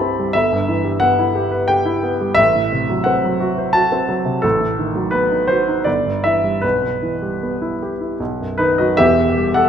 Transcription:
0.00 0.31 C2 soft
0.00 0.37 G2 soft
0.00 0.37 E3 soft
0.00 0.19 G3 soft
0.00 0.37 C4 soft
0.00 0.37 E4 soft
0.00 0.37 G4 soft
0.00 0.37 C5 soft
0.00 0.37 G5 medium
0.00 0.37 A5 medium
0.00 0.34 B5 medium
0.19 0.35 G3 soft
0.33 2.34 G1 medium
0.33 1.02 E5 medium
0.52 0.79 G2 soft
0.69 0.96 E3 soft
0.84 1.12 G3 soft
1.00 1.29 B3 soft
1.00 1.68 F#5 medium
1.19 1.46 E4 soft
1.35 1.62 G4 soft
1.52 1.79 B4 soft
1.68 1.96 G4 soft
1.68 2.37 G5 medium
1.85 2.13 E4 soft
2.03 2.31 B3 soft
2.21 2.38 G3 soft
2.35 4.40 A1 soft
2.35 3.06 E5 loud
2.55 2.83 A2 soft
2.72 3.00 C3 soft
2.90 3.17 F#3 soft
3.04 3.34 C4 soft
3.04 3.74 F#5 medium
3.24 3.51 F#3 soft
3.40 3.68 F#4 soft
3.58 3.86 C5 soft
3.73 4.03 F#4 soft
3.73 4.43 A5 medium
3.92 4.20 C4 soft
4.09 4.37 F#3 soft
4.25 4.43 C3 soft
4.42 5.82 A1 medium
4.42 5.13 A4 medium
4.61 4.89 A2 soft
4.79 5.07 D#3 soft
4.95 5.24 F#3 soft
5.11 5.42 B3 soft
5.11 5.48 B4 medium
5.31 5.60 D#4 soft
5.48 5.79 F#4 soft
5.48 5.85 C5 medium
5.68 5.87 D#4 soft
5.84 6.61 G1 soft
5.84 6.23 D5 medium
6.06 6.36 G2 soft
6.24 6.56 E3 soft
6.24 6.63 E5 medium
6.44 6.64 G3 soft
6.62 8.16 B1 soft
6.62 8.56 B4 medium
6.82 7.14 B2 soft
7.02 7.34 E3 soft
7.22 7.54 G3 soft
7.43 7.74 B3 soft
7.62 7.93 E4 soft
7.82 8.13 G4 soft
8.01 8.20 E4 soft
8.20 8.96 B1 soft
8.40 8.71 F#2 soft
8.58 8.91 D#3 soft
8.58 8.77 D#4 medium
8.58 8.78 B4 medium
8.78 8.99 F#3 soft
8.78 8.97 F#4 soft
8.78 8.98 D#5 medium
8.97 9.68 E1 medium
8.97 9.68 E2 medium
8.97 9.52 G4 medium
8.97 9.56 E5 medium
9.37 9.68 G3 soft
9.54 9.68 A4 medium
9.54 9.68 F#5 medium

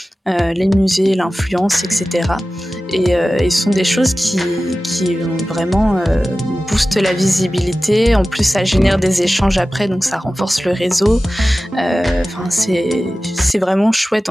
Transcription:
0.39 0.50 F3 medium
0.39 5.69 F3 medium
0.39 9.72 C4 medium
0.39 5.69 E4 medium
0.39 9.69 A4 medium
0.39 9.72 C5 medium
0.39 kick loud
0.39 closed hi-hat medium
0.58 0.66 F3 medium
0.72 0.83 A3 loud
0.72 kick loud
0.91 0.99 F3 medium
0.91 closed hi-hat medium
1.06 1.12 C4 medium
1.06 closed hi-hat medium
1.24 1.33 A3 medium
1.39 1.50 F3 medium
1.39 kick loud
1.58 1.66 F3 medium
1.58 closed hi-hat medium
1.72 1.83 F3 medium
1.72 clap loud
1.72 closed hi-hat medium
1.91 1.99 A3 loud
2.06 2.16 F3 medium
2.06 closed hi-hat soft
2.24 2.29 C4 medium
2.24 kick loud
2.24 closed hi-hat medium
2.39 2.50 A3 medium
2.39 closed hi-hat medium
2.58 2.66 F3 medium
2.72 2.83 F3 medium
2.72 closed hi-hat medium
2.91 2.99 F3 medium
2.91 closed hi-hat soft
3.06 3.16 A3 loud
3.06 kick loud
3.06 closed hi-hat medium
3.24 3.33 F3 medium
3.39 3.45 C4 medium
3.39 kick loud
3.58 3.66 A3 medium
3.72 3.83 F3 medium
3.72 closed hi-hat medium
3.91 3.99 F3 medium
4.06 4.16 F3 medium
4.06 kick loud
4.24 4.33 A3 loud
4.39 4.50 F3 medium
4.39 clap loud
4.39 closed hi-hat medium
4.58 4.63 C4 loud
4.72 4.83 A3 medium
4.72 closed hi-hat soft
4.91 4.99 F3 medium
4.91 closed hi-hat soft
5.06 5.16 F3 medium
5.06 closed hi-hat medium
5.25 5.33 F3 medium
5.39 5.50 A3 loud
5.39 closed hi-hat medium
5.58 5.66 F3 medium
5.58 closed hi-hat soft
5.72 5.86 D#1 loud
5.72 9.68 D#3 medium
5.72 5.79 G3 loud
5.72 9.68 C4 medium
5.72 kick loud
5.72 closed hi-hat medium
5.91 5.99 D#3 medium
6.06 6.20 A1 medium
6.06 6.16 C3 medium
6.06 kick loud
6.24 6.33 C3 medium
6.24 closed hi-hat medium
6.39 6.50 C3 medium
6.39 closed hi-hat medium
6.58 6.66 D#3 loud
6.72 6.86 D#1 medium
6.72 6.83 C3 medium
6.72 kick loud
6.91 6.96 G3 loud
6.91 closed hi-hat medium
7.05 7.16 D#3 medium
7.05 clap loud
7.05 closed hi-hat medium
7.24 7.33 C3 medium
7.39 7.50 C3 medium
7.39 closed hi-hat soft
7.58 7.66 C3 medium
7.58 kick loud
7.58 closed hi-hat medium
7.72 7.83 D#3 loud
7.72 closed hi-hat medium
7.91 7.99 C3 medium
8.06 8.20 A1 loud
8.06 8.12 G3 medium
8.06 closed hi-hat medium
8.24 8.33 D#3 medium
8.24 closed hi-hat medium
8.39 8.50 C3 medium
8.39 kick loud
8.39 closed hi-hat medium
8.58 8.66 C3 medium
8.72 8.86 A1 medium
8.72 8.83 C3 medium
8.72 kick loud
8.72 closed hi-hat soft
8.77 kick medium
8.82 kick medium
8.86 kick medium
8.91 8.99 D#3 medium
8.91 kick soft
8.91 closed hi-hat soft
8.95 kick soft
8.98 kick soft
9.02 9.16 C3 medium
9.02 kick soft
9.02 closed hi-hat medium
9.24 9.29 G3 loud
9.39 9.53 D#1 medium
9.39 9.50 D#3 medium
9.39 kick loud
9.58 9.66 C3 medium
9.58 closed hi-hat soft
9.72 9.83 C3 medium
9.91 9.99 C3 medium
10.06 10.12 C4 medium
10.24 10.33 C3 medium
10.39 10.50 G3 medium
10.39 cross-stick medium
10.58 10.66 D3 medium
10.72 10.83 C3 medium
10.91 10.99 F3 medium
10.91 cross-stick medium
11.06 11.20 F1 loud
11.06 11.16 F3 medium
11.06 13.50 F3 medium
11.06 13.50 E4 medium
11.06 13.50 A4 medium
11.06 kick loud
11.06 crash medium
11.24 11.33 F3 medium
11.24 kick medium
11.24 closed hi-hat soft
11.39 11.53 C2 medium
11.39 11.50 A3 loud
11.58 11.66 F3 medium
11.58 closed hi-hat medium
11.72 11.79 C4 loud
11.91 11.99 A3 medium
12.06 12.20 F1 medium
12.06 12.16 F3 medium
12.06 kick medium
12.06 clap loud
12.24 12.33 F3 medium
12.24 closed hi-hat medium
12.39 12.50 F3 medium
12.58 12.66 A3 loud
12.73 12.83 F3 medium
12.91 12.96 C4 loud
12.91 closed hi-hat medium
13.06 13.16 A3 medium
13.25 13.33 F3 medium
13.25 closed hi-hat medium
13.39 13.50 C2 loud
13.39 13.50 F3 medium
13.39 cross-stick medium
13.39 clap loud

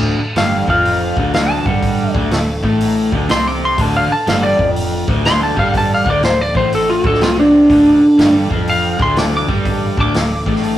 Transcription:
0.00 0.17 D1 medium
0.00 0.18 D2 medium
0.00 0.19 D3 medium
0.00 3.74 A3 medium
0.00 3.74 D4 medium
0.00 3.74 A4 medium
0.19 muted fingered electric bass stroke soft
0.19 muted overdriven electric guitar stroke medium
0.36 0.66 G1 medium
0.36 0.67 G2 medium
0.36 0.68 G3 medium
0.36 0.69 F5 medium
0.36 snare loud
0.36 open hi-hat soft
0.67 1.13 F1 medium
0.67 1.16 F2 medium
0.67 1.16 F3 medium
0.67 1.32 F5 medium
0.67 kick medium
0.85 open hi-hat soft
1.16 1.62 D1 medium
1.16 1.65 D2 medium
1.16 1.66 D3 medium
1.16 kick loud
1.34 1.51 F5 medium
1.34 snare loud
1.34 open hi-hat soft
1.51 1.66 A5 medium
1.66 2.11 G1 medium
1.66 2.14 G2 medium
1.66 2.14 G3 loud
1.66 2.14 F#5 medium
1.66 kick medium
1.82 kick loud
1.82 open hi-hat soft
2.14 2.30 D1 medium
2.14 2.31 D2 medium
2.14 2.32 D3 medium
2.14 kick loud
2.31 2.61 D1 medium
2.31 2.58 D2 medium
2.31 snare loud
2.31 open hi-hat soft
2.63 3.09 A1 loud
2.63 3.11 A2 medium
2.63 3.12 A3 medium
2.63 kick medium
2.81 open hi-hat medium
3.12 3.28 D1 medium
3.12 3.28 D2 medium
3.12 3.29 D3 medium
3.12 kick loud
3.29 3.75 C2 medium
3.29 3.77 C3 medium
3.29 3.78 C4 medium
3.29 3.48 C6 medium
3.29 snare loud
3.29 open hi-hat medium
3.48 3.62 D6 medium
3.65 3.81 C6 medium
3.78 4.08 D1 medium
3.78 4.09 D2 medium
3.78 4.10 D3 loud
3.78 7.66 A3 medium
3.78 7.66 D4 medium
3.78 7.66 A4 medium
3.78 7.66 F#5 medium
3.78 3.96 A5 medium
3.78 kick loud
3.78 open hi-hat medium
3.97 4.11 F5 medium
4.10 4.27 A5 medium
4.10 muted overdriven electric guitar stroke medium
4.10 muted fingered electric bass stroke soft
4.27 4.57 G1 medium
4.27 4.59 G2 medium
4.27 4.60 G3 loud
4.27 4.44 F5 medium
4.27 snare loud
4.27 open hi-hat medium
4.43 4.69 D5 medium
4.59 5.05 F1 medium
4.59 5.07 F2 medium
4.59 5.07 F3 medium
4.59 kick medium
4.76 open hi-hat medium
5.08 5.54 D1 medium
5.08 5.56 D2 medium
5.08 5.56 D3 medium
5.08 kick loud
5.25 5.41 C6 loud
5.25 snare loud
5.25 open hi-hat medium
5.43 5.58 A5 medium
5.56 6.02 G1 medium
5.56 6.05 G2 medium
5.56 6.05 G3 medium
5.56 5.74 F5 medium
5.56 kick medium
5.74 5.92 A5 medium
5.74 kick loud
5.74 open hi-hat medium
5.94 6.08 F5 medium
6.05 6.21 D1 medium
6.05 6.22 D2 medium
6.05 6.22 D3 medium
6.05 kick loud
6.10 6.24 D5 medium
6.22 6.52 D1 medium
6.22 6.48 D2 medium
6.22 6.41 C5 medium
6.22 snare loud
6.22 open hi-hat soft
6.41 6.56 D5 medium
6.55 7.00 A1 medium
6.55 7.03 A2 medium
6.55 7.03 A3 medium
6.55 6.72 C5 medium
6.55 kick loud
6.72 6.89 A4 medium
6.72 open hi-hat medium
6.90 7.05 F4 medium
7.04 7.20 D1 medium
7.04 7.20 D2 medium
7.04 7.21 D3 medium
7.04 7.21 A4 medium
7.04 kick loud
7.14 snare soft
7.20 7.66 C2 medium
7.20 7.69 C3 medium
7.20 7.70 C4 medium
7.20 7.38 F4 medium
7.20 snare loud
7.20 open hi-hat medium
7.40 8.33 D4 medium
7.70 7.99 D1 medium
7.70 8.01 D2 medium
7.70 8.01 D3 medium
7.70 7.86 A#3 medium
7.70 7.86 D#4 medium
7.70 7.86 G4 medium
7.70 kick loud
7.70 open hi-hat medium
7.85 10.77 A3 medium
7.85 10.77 D4 medium
7.85 10.77 A4 medium
8.01 muted fingered electric bass stroke soft
8.01 muted overdriven electric guitar stroke medium
8.18 8.48 G1 medium
8.18 8.49 G2 medium
8.18 8.50 G3 loud
8.18 snare loud
8.18 open hi-hat medium
8.50 8.96 F1 medium
8.50 8.98 F2 medium
8.50 8.99 F3 medium
8.50 kick medium
8.67 9.00 F5 medium
8.67 open hi-hat medium
8.99 9.45 D1 medium
8.99 9.47 D2 medium
8.99 9.48 D3 medium
8.99 9.19 C6 medium
8.99 kick loud
9.16 9.34 D6 medium
9.16 snare loud
9.16 open hi-hat medium
9.37 9.98 D6 medium
9.48 9.94 G1 medium
9.48 9.96 G2 medium
9.48 9.97 G3 medium
9.48 kick medium
9.65 kick medium
9.65 open hi-hat medium
9.98 10.13 D1 medium
9.98 10.14 D2 medium
9.98 10.15 D3 medium
9.98 10.77 D6 loud
9.98 kick loud
10.14 10.44 D1 medium
10.14 10.41 D2 medium
10.14 snare loud
10.14 open hi-hat medium
10.46 10.77 A1 loud
10.46 10.77 A2 medium
10.46 10.77 A3 medium
10.46 kick medium
10.56 snare soft
10.63 open hi-hat medium

